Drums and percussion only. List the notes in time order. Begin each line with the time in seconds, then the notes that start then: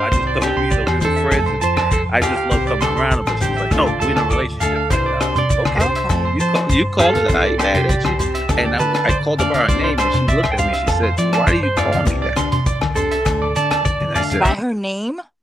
0.12 kick, shekere
0.42 cross-stick, closed hi-hat, low agogo, shekere
0.71 kick, shekere
0.87 cross-stick, low agogo
1.01 closed hi-hat, high conga, low conga, shekere
1.17 shekere
1.31 kick, cross-stick, low agogo, shekere
1.62 closed hi-hat, shekere
1.77 cross-stick, high conga, low agogo, shekere
1.91 kick, shekere
2.22 cross-stick, closed hi-hat, low conga, low agogo, shekere
2.51 kick, shekere
2.67 shekere
2.81 cross-stick, closed hi-hat, high conga, low agogo, shekere
2.97 shekere
3.11 kick, shekere
3.26 cross-stick, low agogo, shekere
3.41 closed hi-hat, high conga, low conga, shekere
3.58 shekere
3.71 kick, cross-stick, low agogo, shekere
3.87 high conga, shekere
4.01 closed hi-hat, low conga, shekere
4.17 cross-stick, high conga, low agogo
4.31 kick, shekere
4.61 closed hi-hat, low conga, low agogo, shekere
4.90 kick, closed hi-hat, shekere
5.21 cross-stick, closed hi-hat, low agogo, shekere
5.36 closed hi-hat, low conga
5.50 kick, closed hi-hat, shekere
5.65 cross-stick, high conga, low agogo
5.78 closed hi-hat, low conga, shekere
5.95 closed hi-hat
6.09 kick, cross-stick, closed hi-hat, low agogo, shekere
6.40 closed hi-hat, shekere
6.55 cross-stick, closed hi-hat, low agogo
6.69 kick, closed hi-hat, shekere
6.99 cross-stick, closed hi-hat, low conga, low agogo, shekere
7.15 closed hi-hat, high conga
7.29 kick, closed hi-hat, shekere
7.59 cross-stick, closed hi-hat, low agogo, shekere
7.74 closed hi-hat, low conga
7.89 kick, closed hi-hat, shekere
8.04 cross-stick, high conga, low agogo
8.19 closed hi-hat, low conga, shekere
8.35 closed hi-hat
8.49 kick, cross-stick, closed hi-hat, low agogo, shekere
8.79 closed hi-hat, shekere
8.94 cross-stick, closed hi-hat, low agogo
9.09 kick, closed hi-hat, shekere
9.39 closed hi-hat, low conga, low agogo, shekere
9.54 closed hi-hat, high conga
9.69 kick, closed hi-hat, shekere
9.98 cross-stick, closed hi-hat, low agogo, shekere
10.14 closed hi-hat, low conga
10.28 kick, closed hi-hat, shekere
10.43 cross-stick, high conga, low agogo
10.58 closed hi-hat, low conga, shekere
10.73 closed hi-hat
10.87 kick, cross-stick, closed hi-hat, low agogo, shekere
11.17 closed hi-hat, shekere
11.33 cross-stick, closed hi-hat, low agogo
11.47 kick, closed hi-hat, shekere
11.77 cross-stick, closed hi-hat, low conga, low agogo, shekere
11.93 closed hi-hat, high conga
12.07 kick, closed hi-hat, shekere
12.36 cross-stick, closed hi-hat, high conga, low agogo, shekere
12.52 closed hi-hat, low conga
12.66 kick, closed hi-hat, shekere
12.81 cross-stick, high conga, low agogo
12.96 closed hi-hat, low conga, shekere
13.11 closed hi-hat
13.25 kick, cross-stick, closed hi-hat, low agogo, shekere
13.56 closed hi-hat, shekere
13.71 cross-stick, closed hi-hat, high conga, low agogo
13.85 kick, closed hi-hat, high conga, shekere
14.01 high conga
14.15 closed hi-hat, low conga, low agogo, shekere
14.31 closed hi-hat, low conga
14.45 kick, closed hi-hat, shekere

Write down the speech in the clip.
I just thought, you know, we were friends, and I just love coming around her. But she was like, "No, we're in a relationship right now." I "Okay." Okay. You call you called it. I ain't mad at you. And I, I called her by her name, and she looked at me. and She said, "Why do you call me that?" And I said, By her name.